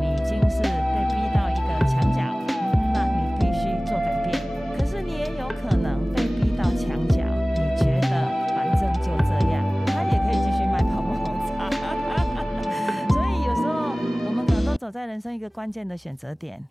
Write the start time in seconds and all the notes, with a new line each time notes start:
Already playing: C2 C3 G3 B3 D4 E4 G4 B4 E5
0.18 closed hi-hat
0.43 C2, kick
0.64 G5, snare, closed hi-hat
1.10 closed hi-hat
1.35 C2, kick
1.56 A5, closed hi-hat
1.81 C3, kick, cross-stick
2.02 G3 B3 D4 E4, kick, closed hi-hat
2.48 G5, snare, closed hi-hat
2.73 C2, kick
2.94 G3 B3 D4 E4, open hi-hat
3.40 D1 E3 F3 A3 C4 D4 A4 D5 F5, kick, closed hi-hat
3.87 F5, closed hi-hat
4.33 E1, snare, closed hi-hat
4.79 D1, kick, closed hi-hat
5.25 closed hi-hat
5.50 F1, cross-stick
5.71 G1 F3 A3 C4 E4, kick, closed hi-hat
6.17 B2 F3 A#3 B3 D#4 G4 A#4 D#5, snare, closed hi-hat
6.42 F1, kick
6.63 F3 A#3 B3 F4, kick, open hi-hat
7.09 C2 C3 G3 B3 D4 E4 G4 B4 E5, kick, closed hi-hat
7.56 closed hi-hat
7.81 C3, kick
8.02 G5, snare, closed hi-hat
8.48 closed hi-hat
8.73 C2, kick
8.94 D5 A5, closed hi-hat
9.19 G2, kick, cross-stick
9.40 G3 B3 D4 E4, kick, closed hi-hat
9.87 G5, snare, closed hi-hat
10.12 C2, kick
10.32 G3 B3 D4 G4, open hi-hat
10.79 D1 F3 A3 C4 D4 E4 A4 D5 A5, kick, closed hi-hat
11.25 closed hi-hat
11.71 A5, snare, closed hi-hat
12.18 D1, kick, open hi-hat
12.64 A5, closed hi-hat
12.89 cross-stick
13.09 C#2 F3 A3 C4 D4 C6, kick, closed hi-hat
13.29 A#5
13.36 B5
13.56 B2 F3 A#3 B3 D#4 F4 G4 D#5
14.02 F3 A#3 B3 D#4
14.48 C2 C3 E3 G3 B3 D4 E4 G4, kick, closed hi-hat, crash